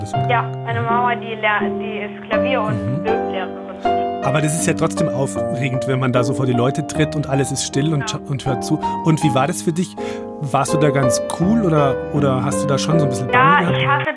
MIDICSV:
0, 0, Header, 1, 2, 480
1, 0, Start_track
1, 0, Tempo, 736196
1, 95, Time_signature, 3, 2, 24, 8
1, 2013, Tempo, 755668
1, 3453, Tempo, 790514
1, 4893, Tempo, 738916
1, 7773, Tempo, 762389
1, 8962, End_track
2, 0, Start_track
2, 0, Title_t, "Upright piano"
2, 0, Program_c, 0, 0
2, 0, Control_c, 0, 64, 127
2, 0, Note_on_c, 0, 48, 46
2, 0, Note_on_c, 0, 55, 38
2, 0, Note_on_c, 0, 60, 33
2, 0, Note_on_c, 0, 63, 39
2, 0, Note_on_c, 0, 75, 61
2, 0, Note_on_c, 0, 79, 81
2, 69, Note_off_c, 0, 48, 0
2, 88, Note_on_c, 0, 77, 70
2, 98, Note_on_c, 0, 48, 55
2, 101, Note_off_c, 0, 79, 0
2, 104, Note_off_c, 0, 63, 0
2, 104, Control_c, 0, 64, 0
2, 106, Note_off_c, 0, 75, 0
2, 107, Note_off_c, 0, 55, 0
2, 108, Note_off_c, 0, 60, 0
2, 215, Control_c, 0, 64, 127
2, 577, Note_on_c, 0, 56, 37
2, 581, Note_on_c, 0, 65, 32
2, 583, Note_on_c, 0, 67, 39
2, 956, Note_off_c, 0, 56, 0
2, 959, Note_off_c, 0, 65, 0
2, 959, Note_off_c, 0, 67, 0
2, 1022, Note_off_c, 0, 77, 0
2, 1042, Note_on_c, 0, 56, 46
2, 1047, Note_on_c, 0, 65, 40
2, 1049, Note_on_c, 0, 67, 50
2, 1423, Note_off_c, 0, 56, 0
2, 1426, Note_off_c, 0, 65, 0
2, 1427, Note_off_c, 0, 67, 0
2, 1498, Note_off_c, 0, 48, 0
2, 1515, Note_on_c, 0, 43, 63
2, 1517, Note_on_c, 0, 74, 90
2, 1531, Control_c, 0, 64, 0
2, 1654, Control_c, 0, 64, 127
2, 1982, Note_off_c, 0, 74, 0
2, 2005, Note_on_c, 0, 59, 47
2, 2006, Note_on_c, 0, 79, 91
2, 2007, Note_on_c, 0, 65, 42
2, 2008, Note_on_c, 0, 67, 48
2, 2394, Note_off_c, 0, 59, 0
2, 2396, Note_off_c, 0, 65, 0
2, 2396, Note_off_c, 0, 67, 0
2, 2492, Note_on_c, 0, 59, 49
2, 2494, Note_on_c, 0, 65, 44
2, 2497, Note_on_c, 0, 67, 50
2, 2498, Note_on_c, 0, 77, 87
2, 2507, Note_off_c, 0, 79, 0
2, 2735, Note_on_c, 0, 75, 77
2, 2741, Note_off_c, 0, 77, 0
2, 2873, Note_off_c, 0, 59, 0
2, 2875, Note_off_c, 0, 65, 0
2, 2876, Note_off_c, 0, 67, 0
2, 2940, Note_off_c, 0, 43, 0
2, 2965, Note_on_c, 0, 43, 59
2, 2978, Control_c, 0, 64, 0
2, 3084, Control_c, 0, 64, 127
2, 3185, Note_off_c, 0, 75, 0
2, 3209, Note_on_c, 0, 74, 74
2, 3434, Note_off_c, 0, 43, 0
2, 3445, Note_off_c, 0, 74, 0
2, 3453, Note_on_c, 0, 46, 48
2, 3455, Note_on_c, 0, 74, 59
2, 3459, Control_c, 0, 64, 0
2, 3573, Control_c, 0, 64, 127
2, 3676, Note_off_c, 0, 74, 0
2, 3685, Note_on_c, 0, 74, 53
2, 3921, Note_off_c, 0, 74, 0
2, 3930, Note_on_c, 0, 74, 48
2, 3934, Note_on_c, 0, 58, 31
2, 3938, Note_on_c, 0, 62, 31
2, 3940, Note_on_c, 0, 68, 37
2, 4173, Note_on_c, 0, 77, 50
2, 4184, Note_off_c, 0, 74, 0
2, 4324, Note_off_c, 0, 58, 0
2, 4326, Note_off_c, 0, 62, 0
2, 4328, Note_off_c, 0, 68, 0
2, 4397, Note_off_c, 0, 46, 0
2, 4420, Note_on_c, 0, 75, 60
2, 4425, Note_off_c, 0, 77, 0
2, 4425, Note_on_c, 0, 39, 45
2, 4428, Control_c, 0, 64, 0
2, 4543, Control_c, 0, 64, 127
2, 4642, Note_off_c, 0, 75, 0
2, 4659, Note_on_c, 0, 79, 63
2, 4892, Note_on_c, 0, 55, 33
2, 4895, Note_on_c, 0, 63, 30
2, 4899, Note_on_c, 0, 65, 35
2, 5111, Note_off_c, 0, 79, 0
2, 5283, Note_off_c, 0, 55, 0
2, 5285, Note_off_c, 0, 63, 0
2, 5287, Note_off_c, 0, 65, 0
2, 5370, Note_on_c, 0, 79, 71
2, 5385, Note_on_c, 0, 55, 39
2, 5388, Note_on_c, 0, 63, 33
2, 5389, Note_on_c, 0, 65, 41
2, 5609, Note_on_c, 0, 82, 82
2, 5625, Note_off_c, 0, 79, 0
2, 5771, Note_off_c, 0, 55, 0
2, 5773, Note_off_c, 0, 63, 0
2, 5774, Note_off_c, 0, 65, 0
2, 5842, Note_off_c, 0, 39, 0
2, 5860, Note_on_c, 0, 80, 82
2, 5866, Note_off_c, 0, 82, 0
2, 5874, Control_c, 0, 64, 0
2, 5875, Note_on_c, 0, 44, 57
2, 5984, Control_c, 0, 64, 127
2, 6353, Note_on_c, 0, 58, 40
2, 6354, Note_on_c, 0, 68, 45
2, 6355, Note_on_c, 0, 60, 37
2, 6727, Note_off_c, 0, 58, 0
2, 6727, Note_off_c, 0, 68, 0
2, 6728, Note_off_c, 0, 60, 0
2, 6787, Note_off_c, 0, 80, 0
2, 6812, Note_on_c, 0, 72, 81
2, 6817, Note_on_c, 0, 58, 42
2, 6824, Note_on_c, 0, 60, 41
2, 6824, Note_on_c, 0, 68, 50
2, 7034, Note_off_c, 0, 72, 0
2, 7038, Note_on_c, 0, 74, 93
2, 7196, Note_off_c, 0, 58, 0
2, 7200, Note_off_c, 0, 60, 0
2, 7200, Note_off_c, 0, 68, 0
2, 7269, Note_off_c, 0, 44, 0
2, 7291, Note_on_c, 0, 39, 69
2, 7298, Control_c, 0, 64, 0
2, 7420, Control_c, 0, 64, 127
2, 7523, Note_on_c, 0, 71, 87
2, 7537, Note_off_c, 0, 74, 0
2, 7757, Note_off_c, 0, 39, 0
2, 7774, Note_on_c, 0, 43, 65
2, 7781, Control_c, 0, 64, 0
2, 7889, Control_c, 0, 64, 127
2, 7998, Note_on_c, 0, 72, 80
2, 8019, Note_off_c, 0, 71, 0
2, 8245, Note_on_c, 0, 74, 75
2, 8250, Note_off_c, 0, 72, 0
2, 8250, Note_on_c, 0, 59, 43
2, 8251, Note_on_c, 0, 65, 44
2, 8256, Note_on_c, 0, 67, 52
2, 8485, Note_on_c, 0, 71, 68
2, 8494, Note_off_c, 0, 74, 0
2, 8633, Note_off_c, 0, 59, 0
2, 8634, Note_off_c, 0, 65, 0
2, 8637, Note_off_c, 0, 67, 0
2, 8703, Note_off_c, 0, 43, 0
2, 8727, Note_on_c, 0, 48, 62
2, 8727, Note_on_c, 0, 72, 70
2, 8733, Note_off_c, 0, 71, 0
2, 8736, Control_c, 0, 64, 0
2, 8855, Control_c, 0, 64, 127
2, 8962, Note_off_c, 0, 48, 0
2, 8962, Note_off_c, 0, 72, 0
2, 8962, End_track
0, 0, End_of_file